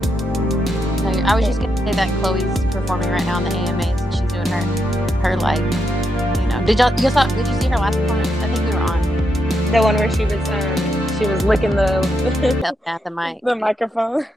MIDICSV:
0, 0, Header, 1, 4, 480
1, 0, Start_track
1, 0, Key_signature, -2, "minor"
1, 0, Tempo, 631579
1, 24, Time_signature, 4, 2, 24, 8
1, 9587, End_track
2, 0, Start_track
2, 0, Title_t, "Analog synth pad"
2, 0, Program_c, 0, 89
2, 0, Note_on_c, 0, 51, 79
2, 0, Note_on_c, 0, 55, 72
2, 0, Note_on_c, 0, 57, 72
2, 0, Note_on_c, 0, 60, 73
2, 0, Note_on_c, 0, 67, 89
2, 1914, Note_off_c, 0, 51, 0
2, 1914, Note_off_c, 0, 57, 0
2, 1914, Note_off_c, 0, 60, 0
2, 1944, Note_on_c, 0, 58, 71
2, 1945, Note_on_c, 0, 53, 81
2, 1945, Note_on_c, 0, 62, 71
2, 3834, Note_off_c, 0, 67, 0
2, 3863, Note_on_c, 0, 65, 90
2, 5754, Note_off_c, 0, 55, 0
2, 5754, Note_off_c, 0, 58, 0
2, 5765, Note_off_c, 0, 65, 0
2, 5785, Note_on_c, 0, 60, 72
2, 5785, Note_on_c, 0, 69, 87
2, 5786, Note_on_c, 0, 57, 73
2, 9587, Note_off_c, 0, 53, 0
2, 9587, Note_off_c, 0, 57, 0
2, 9587, Note_off_c, 0, 60, 0
2, 9587, Note_off_c, 0, 62, 0
2, 9587, Note_off_c, 0, 69, 0
2, 9587, End_track
3, 0, Start_track
3, 0, Title_t, "Analog synth bass"
3, 0, Program_c, 1, 38
3, 0, Note_on_c, 1, 33, 87
3, 1921, Note_off_c, 1, 33, 0
3, 1944, Note_on_c, 1, 31, 87
3, 5760, Note_off_c, 1, 31, 0
3, 5785, Note_on_c, 1, 38, 86
3, 9587, Note_off_c, 1, 38, 0
3, 9587, End_track
4, 0, Start_track
4, 0, Title_t, "Drums"
4, 24, Note_on_c, 9, 36, 113
4, 26, Note_on_c, 9, 42, 90
4, 100, Note_off_c, 9, 36, 0
4, 102, Note_off_c, 9, 42, 0
4, 145, Note_on_c, 9, 42, 40
4, 221, Note_off_c, 9, 42, 0
4, 265, Note_on_c, 9, 42, 65
4, 341, Note_off_c, 9, 42, 0
4, 386, Note_on_c, 9, 42, 38
4, 462, Note_off_c, 9, 42, 0
4, 506, Note_on_c, 9, 38, 120
4, 506, Note_on_c, 9, 42, 95
4, 582, Note_off_c, 9, 38, 0
4, 582, Note_off_c, 9, 42, 0
4, 624, Note_on_c, 9, 42, 38
4, 700, Note_off_c, 9, 42, 0
4, 745, Note_on_c, 9, 42, 66
4, 821, Note_off_c, 9, 42, 0
4, 864, Note_on_c, 9, 42, 39
4, 940, Note_off_c, 9, 42, 0
4, 983, Note_on_c, 9, 42, 94
4, 984, Note_on_c, 9, 36, 121
4, 1059, Note_off_c, 9, 42, 0
4, 1060, Note_off_c, 9, 36, 0
4, 1104, Note_on_c, 9, 42, 39
4, 1180, Note_off_c, 9, 42, 0
4, 1224, Note_on_c, 9, 36, 61
4, 1300, Note_off_c, 9, 36, 0
4, 1344, Note_on_c, 9, 42, 39
4, 1420, Note_off_c, 9, 42, 0
4, 1465, Note_on_c, 9, 38, 117
4, 1465, Note_on_c, 9, 42, 92
4, 1541, Note_off_c, 9, 38, 0
4, 1541, Note_off_c, 9, 42, 0
4, 1584, Note_on_c, 9, 42, 39
4, 1660, Note_off_c, 9, 42, 0
4, 1705, Note_on_c, 9, 42, 68
4, 1781, Note_off_c, 9, 42, 0
4, 1826, Note_on_c, 9, 42, 38
4, 1902, Note_off_c, 9, 42, 0
4, 1944, Note_on_c, 9, 36, 117
4, 1945, Note_on_c, 9, 42, 91
4, 2020, Note_off_c, 9, 36, 0
4, 2021, Note_off_c, 9, 42, 0
4, 2066, Note_on_c, 9, 42, 39
4, 2142, Note_off_c, 9, 42, 0
4, 2185, Note_on_c, 9, 42, 64
4, 2261, Note_off_c, 9, 42, 0
4, 2305, Note_on_c, 9, 42, 39
4, 2381, Note_off_c, 9, 42, 0
4, 2425, Note_on_c, 9, 38, 120
4, 2425, Note_on_c, 9, 42, 93
4, 2501, Note_off_c, 9, 38, 0
4, 2501, Note_off_c, 9, 42, 0
4, 2546, Note_on_c, 9, 42, 38
4, 2622, Note_off_c, 9, 42, 0
4, 2665, Note_on_c, 9, 42, 66
4, 2741, Note_off_c, 9, 42, 0
4, 2785, Note_on_c, 9, 42, 39
4, 2861, Note_off_c, 9, 42, 0
4, 2904, Note_on_c, 9, 36, 122
4, 2905, Note_on_c, 9, 42, 93
4, 2980, Note_off_c, 9, 36, 0
4, 2981, Note_off_c, 9, 42, 0
4, 3025, Note_on_c, 9, 42, 40
4, 3101, Note_off_c, 9, 42, 0
4, 3144, Note_on_c, 9, 36, 62
4, 3220, Note_off_c, 9, 36, 0
4, 3266, Note_on_c, 9, 42, 38
4, 3342, Note_off_c, 9, 42, 0
4, 3385, Note_on_c, 9, 38, 121
4, 3385, Note_on_c, 9, 42, 90
4, 3461, Note_off_c, 9, 38, 0
4, 3461, Note_off_c, 9, 42, 0
4, 3505, Note_on_c, 9, 42, 39
4, 3581, Note_off_c, 9, 42, 0
4, 3625, Note_on_c, 9, 42, 64
4, 3701, Note_off_c, 9, 42, 0
4, 3746, Note_on_c, 9, 42, 38
4, 3822, Note_off_c, 9, 42, 0
4, 3865, Note_on_c, 9, 36, 119
4, 3865, Note_on_c, 9, 42, 89
4, 3941, Note_off_c, 9, 36, 0
4, 3941, Note_off_c, 9, 42, 0
4, 3986, Note_on_c, 9, 42, 38
4, 4062, Note_off_c, 9, 42, 0
4, 4106, Note_on_c, 9, 42, 61
4, 4182, Note_off_c, 9, 42, 0
4, 4226, Note_on_c, 9, 42, 37
4, 4302, Note_off_c, 9, 42, 0
4, 4346, Note_on_c, 9, 38, 121
4, 4346, Note_on_c, 9, 42, 90
4, 4422, Note_off_c, 9, 38, 0
4, 4422, Note_off_c, 9, 42, 0
4, 4466, Note_on_c, 9, 42, 37
4, 4542, Note_off_c, 9, 42, 0
4, 4586, Note_on_c, 9, 42, 62
4, 4662, Note_off_c, 9, 42, 0
4, 4706, Note_on_c, 9, 42, 36
4, 4782, Note_off_c, 9, 42, 0
4, 4824, Note_on_c, 9, 36, 121
4, 4827, Note_on_c, 9, 42, 89
4, 4900, Note_off_c, 9, 36, 0
4, 4903, Note_off_c, 9, 42, 0
4, 4946, Note_on_c, 9, 42, 38
4, 5022, Note_off_c, 9, 42, 0
4, 5065, Note_on_c, 9, 36, 61
4, 5141, Note_off_c, 9, 36, 0
4, 5186, Note_on_c, 9, 42, 36
4, 5262, Note_off_c, 9, 42, 0
4, 5306, Note_on_c, 9, 38, 120
4, 5306, Note_on_c, 9, 42, 90
4, 5382, Note_off_c, 9, 38, 0
4, 5382, Note_off_c, 9, 42, 0
4, 5426, Note_on_c, 9, 42, 37
4, 5502, Note_off_c, 9, 42, 0
4, 5545, Note_on_c, 9, 42, 64
4, 5621, Note_off_c, 9, 42, 0
4, 5665, Note_on_c, 9, 42, 37
4, 5741, Note_off_c, 9, 42, 0
4, 5784, Note_on_c, 9, 42, 84
4, 5785, Note_on_c, 9, 36, 114
4, 5860, Note_off_c, 9, 42, 0
4, 5861, Note_off_c, 9, 36, 0
4, 5905, Note_on_c, 9, 42, 36
4, 5981, Note_off_c, 9, 42, 0
4, 6025, Note_on_c, 9, 42, 61
4, 6101, Note_off_c, 9, 42, 0
4, 6145, Note_on_c, 9, 42, 36
4, 6221, Note_off_c, 9, 42, 0
4, 6266, Note_on_c, 9, 38, 114
4, 6266, Note_on_c, 9, 42, 86
4, 6342, Note_off_c, 9, 38, 0
4, 6342, Note_off_c, 9, 42, 0
4, 6387, Note_on_c, 9, 42, 35
4, 6463, Note_off_c, 9, 42, 0
4, 6506, Note_on_c, 9, 42, 61
4, 6582, Note_off_c, 9, 42, 0
4, 6626, Note_on_c, 9, 42, 36
4, 6702, Note_off_c, 9, 42, 0
4, 6745, Note_on_c, 9, 36, 117
4, 6746, Note_on_c, 9, 42, 86
4, 6821, Note_off_c, 9, 36, 0
4, 6822, Note_off_c, 9, 42, 0
4, 6866, Note_on_c, 9, 42, 37
4, 6942, Note_off_c, 9, 42, 0
4, 6985, Note_on_c, 9, 36, 58
4, 7061, Note_off_c, 9, 36, 0
4, 7106, Note_on_c, 9, 42, 35
4, 7182, Note_off_c, 9, 42, 0
4, 7225, Note_on_c, 9, 38, 116
4, 7225, Note_on_c, 9, 42, 86
4, 7301, Note_off_c, 9, 38, 0
4, 7301, Note_off_c, 9, 42, 0
4, 7347, Note_on_c, 9, 42, 36
4, 7423, Note_off_c, 9, 42, 0
4, 7465, Note_on_c, 9, 42, 61
4, 7541, Note_off_c, 9, 42, 0
4, 7586, Note_on_c, 9, 42, 36
4, 7662, Note_off_c, 9, 42, 0
4, 7704, Note_on_c, 9, 36, 109
4, 7706, Note_on_c, 9, 42, 84
4, 7780, Note_off_c, 9, 36, 0
4, 7782, Note_off_c, 9, 42, 0
4, 7825, Note_on_c, 9, 42, 38
4, 7901, Note_off_c, 9, 42, 0
4, 7945, Note_on_c, 9, 42, 63
4, 8021, Note_off_c, 9, 42, 0
4, 8065, Note_on_c, 9, 42, 36
4, 8141, Note_off_c, 9, 42, 0
4, 8185, Note_on_c, 9, 38, 114
4, 8185, Note_on_c, 9, 42, 85
4, 8261, Note_off_c, 9, 38, 0
4, 8261, Note_off_c, 9, 42, 0
4, 8305, Note_on_c, 9, 42, 36
4, 8381, Note_off_c, 9, 42, 0
4, 8425, Note_on_c, 9, 42, 60
4, 8501, Note_off_c, 9, 42, 0
4, 8545, Note_on_c, 9, 42, 36
4, 8621, Note_off_c, 9, 42, 0
4, 8664, Note_on_c, 9, 36, 113
4, 8664, Note_on_c, 9, 42, 85
4, 8740, Note_off_c, 9, 36, 0
4, 8740, Note_off_c, 9, 42, 0
4, 8785, Note_on_c, 9, 42, 36
4, 8861, Note_off_c, 9, 42, 0
4, 8904, Note_on_c, 9, 36, 57
4, 8980, Note_off_c, 9, 36, 0
4, 9025, Note_on_c, 9, 42, 35
4, 9101, Note_off_c, 9, 42, 0
4, 9143, Note_on_c, 9, 38, 112
4, 9143, Note_on_c, 9, 42, 86
4, 9219, Note_off_c, 9, 38, 0
4, 9219, Note_off_c, 9, 42, 0
4, 9264, Note_on_c, 9, 42, 38
4, 9340, Note_off_c, 9, 42, 0
4, 9384, Note_on_c, 9, 42, 61
4, 9460, Note_off_c, 9, 42, 0
4, 9505, Note_on_c, 9, 42, 35
4, 9581, Note_off_c, 9, 42, 0
4, 9587, End_track
0, 0, End_of_file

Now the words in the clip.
no i was just gonna say that chloe's performing right now in the amas and she's doing her her like you know did y'all you saw did you see her last performance i think we were on the one where she was, um, she was licking the at the mic the microphone.